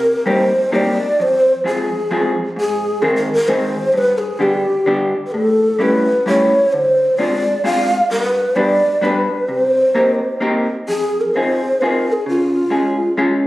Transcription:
0.00 0.15 C3 medium
0.00 0.29 A#4 loud
0.26 0.52 G3 medium
0.26 0.52 A#3 medium
0.26 0.52 C4 soft
0.26 0.52 D#4 medium
0.26 0.52 G4 medium
0.26 0.32 C#5 loud
0.32 0.77 C5 loud
0.72 0.98 G3 medium
0.72 0.98 A#3 medium
0.72 0.98 C4 medium
0.72 0.98 D#4 medium
0.72 0.98 G4 medium
0.72 1.23 D5 loud
1.20 1.54 F2 medium
1.20 1.66 C5 loud
1.64 1.89 F3 medium
1.64 1.89 G#3 medium
1.64 1.89 C4 medium
1.64 1.90 F4 medium
1.64 1.90 G#4 medium
1.64 2.32 G#4 medium
2.11 2.35 F3 medium
2.11 2.36 G#3 medium
2.11 2.36 C4 medium
2.11 2.36 F4 medium
2.11 2.36 G#4 medium
2.56 2.91 G#2 medium
2.60 3.04 G#4 loud
3.02 3.27 D#3 medium
3.02 3.27 G#3 medium
3.02 3.27 C4 medium
3.02 3.27 D#4 medium
3.02 3.27 G#4 medium
3.02 3.15 A#4 loud
3.16 3.32 A#4 medium
3.33 3.50 A#4 loud
3.48 3.73 D#3 medium
3.48 3.73 G#3 medium
3.48 3.73 C4 medium
3.48 3.73 D#4 medium
3.48 3.73 G#4 medium
3.48 3.93 C5 loud
3.93 4.29 G2 medium
3.93 3.99 C5 loud
3.98 4.19 B4 loud
4.18 4.38 G#4 loud
4.38 4.65 D3 medium
4.38 4.65 G3 medium
4.38 4.65 B3 medium
4.38 4.65 D4 medium
4.38 4.65 G4 medium
4.38 4.43 G#4 medium
4.42 5.11 G4 loud
4.86 5.12 D3 medium
4.86 5.12 G3 medium
4.86 5.12 B3 medium
4.86 5.13 D4 medium
4.86 5.13 G4 medium
5.27 5.34 B4 medium
5.32 5.70 A2 medium
5.32 5.83 A4 loud
5.79 6.05 G3 medium
5.79 6.06 A3 medium
5.79 6.06 C#4 medium
5.79 6.06 E4 medium
5.79 6.06 G4 medium
5.79 6.27 B4 loud
6.26 6.52 G3 medium
6.26 6.52 A3 medium
6.26 6.52 C#4 medium
6.26 6.52 E4 medium
6.26 6.52 G4 medium
6.26 6.74 C#5 loud
6.73 7.09 D3 medium
6.73 7.20 C5 loud
7.18 7.44 G#3 medium
7.18 7.44 C4 medium
7.18 7.44 D4 medium
7.18 7.45 F4 medium
7.18 7.45 G#4 medium
7.18 7.65 D5 loud
7.64 7.89 G#3 medium
7.64 7.90 C4 medium
7.64 7.90 D4 medium
7.64 7.90 F4 medium
7.64 7.90 G#4 medium
7.64 8.08 F5 loud
8.10 8.45 G2 medium
8.10 8.58 B4 loud
8.56 8.81 G3 medium
8.56 8.81 B3 medium
8.56 8.81 D4 medium
8.56 8.82 G4 medium
8.56 8.81 B4 medium
8.56 9.06 D5 loud
9.01 9.26 G3 medium
9.01 9.27 B3 medium
9.01 9.27 D4 medium
9.01 9.27 G4 medium
9.01 9.27 B4 medium
9.01 9.50 B4 medium
9.48 9.83 C3 medium
9.48 10.41 C5 medium
9.95 10.20 A#3 medium
9.95 10.20 C4 medium
9.95 10.20 D#4 medium
9.95 10.20 G4 medium
9.95 10.20 A#4 medium
10.40 10.66 A#3 medium
10.40 10.66 C4 medium
10.40 10.66 D#4 medium
10.40 10.67 G4 medium
10.40 10.67 A#4 medium
10.88 11.24 F2 medium
10.88 11.22 G#4 loud
11.21 11.36 A#4 medium
11.35 11.61 C4 medium
11.35 11.61 D#4 medium
11.35 11.61 F4 soft
11.35 11.61 G#4 medium
11.35 11.83 C5 loud
11.81 12.06 C4 medium
11.81 12.07 D#4 medium
11.81 12.07 F4 medium
11.81 12.07 G#4 medium
11.81 11.87 B4 medium
11.86 12.14 A#4 medium
12.12 12.27 G#4 medium
12.26 12.61 C#3 medium
12.26 13.39 F4 medium
12.70 12.96 G#3 medium
12.70 12.96 C#4 soft
12.70 12.96 F4 medium
12.70 12.96 G#4 medium
13.17 13.42 G#3 medium
13.17 13.42 C#4 medium
13.17 13.42 F4 medium
13.17 13.43 G#4 medium

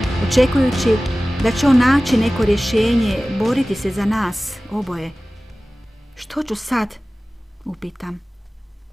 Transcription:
0.02 0.26 F1 medium
0.02 0.35 F2 medium
0.02 0.36 C3 loud
0.02 0.36 F3 loud
0.02 kick loud
0.02 crash medium
0.36 0.60 F1 medium
0.36 0.70 F2 medium
0.36 0.71 C3 loud
0.36 0.71 F3 medium
0.36 kick loud
0.36 crash medium
0.71 0.94 F1 medium
0.71 1.04 F2 loud
0.71 1.06 C3 loud
0.71 1.06 F3 loud
0.71 snare loud
0.71 crash medium
1.06 1.28 F1 medium
1.06 1.39 F2 medium
1.06 1.39 C3 medium
1.06 1.40 F3 loud
1.06 kick medium
1.06 crash medium
1.39 1.62 F1 medium
1.39 1.73 F2 medium
1.39 1.74 C3 loud
1.39 1.75 F3 loud
1.39 kick medium
1.39 crash medium
1.74 1.96 F1 medium
1.74 2.08 F2 loud
1.74 2.09 C3 medium
1.74 2.09 F3 medium
1.74 crash medium
2.08 2.31 F1 medium
2.08 2.41 F2 medium
2.08 2.41 C3 loud
2.08 2.42 F3 loud
2.08 snare loud
2.08 crash medium
2.42 2.64 C2 medium
2.42 2.76 C3 loud
2.42 2.76 G3 loud
2.42 2.77 C4 loud
2.42 kick loud
2.42 crash medium
2.77 2.99 C2 loud
2.77 3.10 C3 medium
2.77 3.11 G3 loud
2.77 3.11 C4 loud
2.77 crash medium
3.11 3.32 A2 loud
3.11 3.44 C3 medium
3.11 3.45 G3 medium
3.11 3.45 C4 medium
3.11 kick loud
3.11 crash medium
3.45 3.79 C3 loud
3.45 3.67 C3 medium
3.45 3.80 G3 loud
3.45 3.80 C4 loud
3.45 snare loud
3.45 crash loud
3.79 4.01 C2 medium
3.79 4.12 C3 medium
3.79 4.13 G3 loud
3.79 4.14 C4 medium
3.79 kick medium
3.79 crash medium
4.13 4.35 C2 medium
4.13 4.46 C3 loud
4.13 4.47 G3 loud
4.13 4.48 C4 medium
4.13 kick loud
4.13 crash medium
4.47 4.70 G2 medium
4.47 4.80 C3 medium
4.47 4.81 G3 loud
4.47 4.81 C4 medium
4.47 crash medium
4.81 5.03 C2 medium
4.81 5.15 C3 medium
4.81 5.15 G3 loud
4.81 5.16 C4 loud
4.81 snare loud
4.81 crash medium
5.16 5.38 E2 medium
5.16 5.48 C3 medium
5.16 5.48 G3 medium
5.16 5.48 C4 medium
5.16 crash medium
5.34 snare soft
5.49 5.72 D2 medium
5.49 5.82 D3 medium
5.49 5.83 A3 loud
5.49 5.84 D4 loud
5.49 kick loud
5.49 crash medium
5.83 6.06 D2 medium
5.83 6.16 D3 medium
5.83 6.17 A3 medium
5.83 6.17 D4 medium
5.83 kick medium
5.83 crash medium
6.17 6.40 D2 medium
6.17 6.50 D3 loud
6.17 6.50 A3 medium
6.17 6.51 D4 loud
6.17 snare loud
6.17 crash medium
6.51 6.86 B1 medium
6.51 6.83 D3 medium
6.51 6.84 A3 medium
6.51 6.84 D4 medium
6.51 kick loud
6.51 crash medium
6.85 7.08 A1 loud
6.85 7.18 A2 medium
6.85 7.19 E3 loud
6.85 7.19 A3 loud
6.85 kick loud
6.85 crash medium
7.19 7.42 A1 medium
7.19 7.52 A2 medium
7.19 7.53 E3 loud
7.19 7.54 A3 medium
7.19 crash medium
7.54 7.77 A1 medium
7.54 7.87 A2 medium
7.54 7.88 E3 loud
7.54 7.88 A3 loud
7.54 snare medium
7.71 snare medium
7.88 8.11 A1 loud
7.88 8.17 A2 medium
7.88 8.17 E3 medium
7.88 8.17 A3 medium
7.88 snare medium
8.05 snare loud

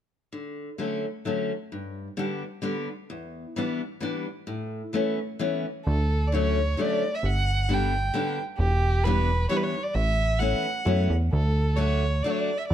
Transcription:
0.32 0.69 D3 soft
0.78 1.04 D3 soft
0.78 1.05 F#3 soft
0.78 1.05 A3 soft
0.78 1.05 C#4 soft
1.25 1.51 D3 soft
1.25 1.51 F#3 soft
1.25 1.51 A3 soft
1.25 1.52 C#4 medium
1.72 2.07 G2 soft
2.17 2.42 D3 medium
2.17 2.42 G3 soft
2.17 2.43 B3 soft
2.17 2.43 D4 medium
2.62 2.87 D3 medium
2.62 2.88 G3 soft
2.62 2.88 B3 soft
2.62 2.88 D4 medium
3.10 3.44 E2 medium
3.56 3.80 E3 medium
3.56 3.80 G3 medium
3.56 3.81 B3 medium
3.56 3.81 D4 medium
4.00 4.25 E3 soft
4.00 4.25 G3 soft
4.00 4.26 B3 soft
4.00 4.26 D4 medium
4.47 4.81 A2 medium
4.93 5.17 E3 medium
4.93 5.18 A3 medium
4.93 5.18 B3 soft
4.93 5.19 C#4 medium
5.39 5.65 E3 medium
5.39 5.65 A3 soft
5.39 5.65 B3 medium
5.39 5.65 C#4 medium
5.85 6.76 D2 medium
5.85 6.29 A4 medium
6.27 6.34 D5 soft
6.32 6.57 D3 soft
6.32 6.58 F#3 soft
6.32 6.58 A3 soft
6.32 6.58 C#4 medium
6.32 6.83 C#5 medium
6.77 7.02 D3 medium
6.77 7.02 F#3 soft
6.77 7.03 A3 soft
6.77 7.03 C#4 medium
6.77 7.16 D5 medium
7.14 7.27 E5 medium
7.23 8.11 G1 medium
7.23 7.74 F#5 medium
7.69 7.93 D3 medium
7.69 7.93 G3 soft
7.69 7.93 B3 soft
7.69 7.94 D4 medium
7.73 8.40 G5 medium
8.14 8.38 D3 medium
8.14 8.38 G3 soft
8.14 8.38 B3 soft
8.14 8.38 D4 medium
8.58 9.47 E1 loud
8.58 9.05 G4 medium
9.04 9.29 E3 medium
9.04 9.29 G3 medium
9.04 9.29 B3 soft
9.04 9.30 D4 medium
9.04 9.49 B4 medium
9.49 9.74 E3 medium
9.49 9.74 G3 soft
9.49 9.74 B3 soft
9.49 9.75 D4 medium
9.49 9.58 C#5 medium
9.57 9.65 B4 medium
9.63 9.85 C#5 medium
9.84 9.96 D5 medium
9.94 10.55 A1 medium
9.94 10.40 E5 medium
10.39 10.64 E3 medium
10.39 10.65 A3 soft
10.39 10.65 B3 medium
10.39 10.66 C#4 medium
10.39 11.10 F#5 medium
10.85 11.08 F#2 medium
10.85 11.10 E3 medium
10.85 11.11 A3 soft
10.85 11.11 B3 soft
10.85 11.11 C#4 medium
11.10 11.30 E2 medium
11.32 12.23 D2 medium
11.32 11.78 A4 medium
11.76 12.02 F#3 medium
11.76 12.03 A3 soft
11.76 12.03 D4 soft
11.76 12.03 F#4 medium
11.76 12.24 C#5 medium
12.23 12.49 F#3 medium
12.23 12.49 A3 soft
12.23 12.50 D4 medium
12.23 12.50 F#4 medium
12.23 12.32 D5 medium
12.30 12.40 C#5 medium
12.38 12.59 D5 medium
12.58 12.67 E5 medium
12.67 12.73 D5 medium

